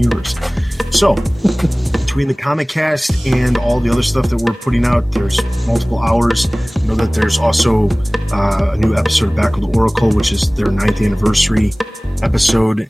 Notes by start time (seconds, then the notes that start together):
Already playing: B1
0.03 shaker
0.11 kick, cross-stick, low bongo
0.34 E1, shaker
0.57 kick
0.71 shaker
0.80 cross-stick, shaker
0.94 low bongo
1.17 low bongo, shaker
1.25 A1, kick, shaker
1.49 B1, low bongo
1.71 shaker
1.86 kick, shaker
1.94 kick, cross-stick, low bongo
2.09 shaker
3.09 G#1, kick, crash
3.32 low bongo
3.47 shaker
3.55 cross-stick
3.70 shaker
3.92 low bongo, shaker
4.24 kick, low bongo, shaker
4.39 shaker
4.47 cross-stick
4.62 shaker
4.70 G#1
4.84 shaker
4.92 G#1, kick
5.16 B1, low bongo
5.30 shaker
5.38 cross-stick
5.53 shaker
5.76 low bongo, shaker
6.07 kick, shaker
6.22 shaker
6.30 cross-stick
6.44 kick, shaker
6.53 low bongo
6.67 shaker
6.76 C#2, kick
6.99 D#2, low bongo
7.13 shaker
7.22 cross-stick
7.36 shaker
7.59 low bongo, shaker
7.68 G#1
7.90 kick, low bongo, shaker
8.05 shaker
8.14 cross-stick
8.29 shaker
8.51 shaker
8.59 C#2, kick
8.82 D#2, low bongo
8.97 shaker
9.06 cross-stick
9.20 shaker
9.43 low bongo, shaker
9.51 G#1
9.74 kick, shaker
9.88 shaker
9.97 C#2, cross-stick
10.11 kick, shaker
10.20 low bongo
10.34 shaker
10.42 F#1, kick
10.66 low bongo
10.80 shaker
10.88 cross-stick
11.03 shaker
11.26 low bongo, shaker
11.57 kick, low bongo, shaker
11.72 shaker
11.80 cross-stick
11.95 shaker
12.03 F#1
12.17 shaker
12.26 F#1, kick
12.49 G#1, low bongo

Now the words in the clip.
universe. So between the comic cast and all the other stuff that we're putting out, there's multiple hours. I know that there's also uh, a new episode of Back with the Oracle, which is their ninth anniversary episode,